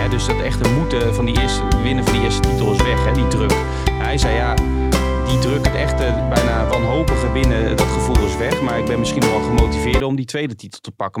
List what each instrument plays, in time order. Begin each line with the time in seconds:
Already playing: upright bass G1, steel-string acoustic guitar G2 D3 G3 B3 D4 G4, grand piano G2 G3 B3 D4 G4
0.11 ride
0.29 clean electric guitar A4, ride
0.47 upright bass G1
0.64 steel-string acoustic guitar G3 B3 D4 G4, grand piano G3 B3 D4 G4, clean electric guitar B4, snare, clap, ride
1.00 upright bass G1, ride
1.35 grand piano G3 B3 D4 G4, clean electric guitar G4, kick, ride
1.71 upright bass G1, steel-string acoustic guitar G3 B3 D4 G4, kick, ride
2.07 upright bass G1, steel-string acoustic guitar G3 B3 D4 G4, grand piano G3 B3 D4 G4, clean electric guitar G4, snare, clap, ride
2.42 upright bass B1, steel-string acoustic guitar G3 B3 D4 G4, kick, snare, open hi-hat, ride
2.78 upright bass C2, steel-string acoustic guitar C3 G3 C4 E4 G4, grand piano C3 G3 C4 E4 G4, clean electric guitar B4, kick, hi-hat pedal, ride
2.97 ride
3.15 ride
3.33 upright bass C2
3.50 steel-string acoustic guitar G3 C4 E4 G4, grand piano G3 C4 E4 G4, clean electric guitar A4, snare, clap, ride
3.86 upright bass C2, clean electric guitar G4, kick, ride
4.04 ride
4.22 grand piano G3 C4 E4 F#5, kick, ride
4.57 upright bass C2, steel-string acoustic guitar C4 E4 G4, kick, ride
4.93 steel-string acoustic guitar G3 C4 E4 G4, grand piano G3 C4 E4 G4, clean electric guitar C5, snare, clap, ride
5.29 upright bass B1, steel-string acoustic guitar C4 E4 G4, snare, open hi-hat, ride
5.64 upright bass C2, steel-string acoustic guitar C3 G3 C4 E4 G4, grand piano C3 G3 C4 E4 A4, clean electric guitar E5, kick, hi-hat pedal, ride
6.01 ride
6.19 upright bass C2
6.36 steel-string acoustic guitar G3 C4 E4 G4, grand piano G3 C4 E4 A4, clean electric guitar D5, snare, clap, ride
6.72 upright bass C2, clean electric guitar C5, ride
7.07 grand piano G3 C4 E4 G4, kick, ride
7.43 upright bass C2, steel-string acoustic guitar C4 E4 G4, kick, ride
7.79 upright bass C2, steel-string acoustic guitar G3 C4 E4 G4, grand piano G3 C4 E4 G4, clean electric guitar A4, snare, clap, ride
8.14 upright bass D2, grand piano D3 A3 D4 F#4 A4, steel-string acoustic guitar A3 D4 F#4, kick, open hi-hat, ride
8.50 steel-string acoustic guitar D3 F#3 A3 D4 F#4, clean electric guitar C5, hi-hat pedal, ride
8.69 ride
8.87 ride
9.05 upright bass D2
9.21 steel-string acoustic guitar F#3 A3 D4 F#4, grand piano A3 D4 F#4 B4, clean electric guitar A4, snare, clap, ride
9.58 upright bass D2, kick, ride
9.93 grand piano A3 D4 F#4 A4, clean electric guitar C5, kick, ride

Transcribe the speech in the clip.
Hè? Dus dat echte moeten van die eerste, winnen van die eerste titel is weg, hè? die druk. Hij zei ja, die druk, het echte bijna wanhopige winnen, dat gevoel is weg. Maar ik ben misschien nog wel gemotiveerd om die tweede titel te pakken.